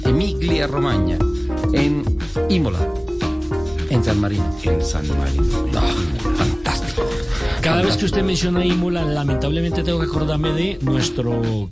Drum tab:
HH |x---x---x---x---|----------------|----------------|----------------|
CP |------------x---|------x-----x---|------------x---|------x-----x---|
SD |-----------ro--o|------o---oro---|-----------ro--o|------o---oro---|
BD |o--o----o--o--o-|----------------|----------------|----------------|

HH |----------------|
CP |------------x---|
SD |-----------ro--o|
BD |----------------|